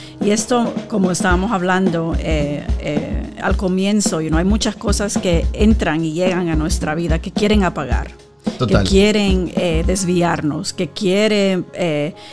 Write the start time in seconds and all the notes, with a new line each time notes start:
0.21 snare
0.38 snare
0.65 snare
0.76 snare
1.04 snare
1.20 snare
1.29 kick, crash, muted conga
1.48 closed hi-hat
1.59 closed hi-hat
1.86 snare, closed hi-hat, high conga
2.12 kick, closed hi-hat, muted conga, low conga
2.30 kick, snare
2.40 closed hi-hat, muted conga, low conga
2.58 snare
2.67 kick, snare, closed hi-hat, muted conga
2.96 snare, closed hi-hat, high conga
3.11 kick, high conga
3.24 closed hi-hat
3.39 high conga
3.49 kick, closed hi-hat, muted conga
3.66 closed hi-hat
3.78 closed hi-hat
4.05 snare, closed hi-hat, high conga
4.32 kick, closed hi-hat, muted conga, low conga
4.49 kick, snare
4.61 closed hi-hat, muted conga
4.76 snare
4.88 kick, closed hi-hat, muted conga, low conga
5.05 snare, closed hi-hat
5.15 snare, closed hi-hat, high conga
5.32 kick, snare, high conga
5.43 kick, closed hi-hat
5.60 kick, high conga
5.70 kick, closed hi-hat, muted conga
5.99 closed hi-hat
6.26 snare, closed hi-hat, high conga
6.53 kick, open hi-hat, muted conga, low conga
6.70 kick, snare
6.81 closed hi-hat, muted conga, low conga
6.98 snare
7.08 kick, snare, closed hi-hat, muted conga
7.36 snare, closed hi-hat, high conga
7.53 kick, high conga
7.64 closed hi-hat
7.81 high conga
7.91 kick, closed hi-hat, muted conga
8.08 closed hi-hat
8.19 closed hi-hat
8.47 snare, closed hi-hat, high conga
8.73 kick, closed hi-hat, muted conga, low conga
8.91 kick, snare
9.00 closed hi-hat, muted conga
9.18 snare
9.28 kick, closed hi-hat, muted conga, low conga
9.46 snare, closed hi-hat
9.56 snare, closed hi-hat, high conga
9.71 kick, snare, high conga
9.84 kick, open hi-hat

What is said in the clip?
Y esto, como estábamos hablando eh, eh, al comienzo, you know, hay muchas cosas que entran y llegan a nuestra vida que quieren apagar. Total. que quieren eh, desviarnos, que quieren eh,